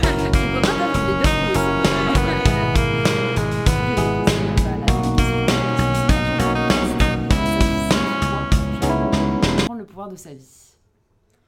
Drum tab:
HH |xxx-x-x-x-x-x-x-|x-x-x-xxx-x-x-x-|xxx-x-xxx-x-x-x-|xxx-x-x-x-x-----|
SD |----o-------o---|----o-------o---|----o-------o---|----o-------o-oo|
BD |o-o-----o-----o-|o-o-----o-----o-|o-o-----o-----o-|o-o-----o-------|